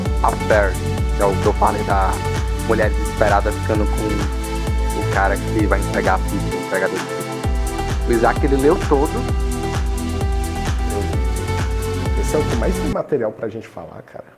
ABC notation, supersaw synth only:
X:1
M:4/4
L:1/16
Q:1/4=130
K:Em
V:1 name="Supersaw synth"
[DFA]3 [DFA]4- [DFA] [DFA]3 [DFA]2 [DFA]3 | [DFA]3 [DFA]4- [DFA] [DFA]3 [DFA]2 [DFA]3 | [CEA]3 [CEA]4- [CEA] [CEA]3 [CEA]2 [CEA]3 | [CEA]3 [CEA]4- [CEA] [CEA]3 [CEA]2 [CEA]3 |
[B,EG]3 [B,EG]4- [B,EG] [B,EG]3 [B,EG]2 [B,EG]3 | [B,EG]3 [B,EG]4- [B,EG] [B,EG]3 [B,EG]2 [B,EG]3 | [CFA]3 [CFA]4- [CFA] [CFA]3 [CFA]2 [CFA]3 |]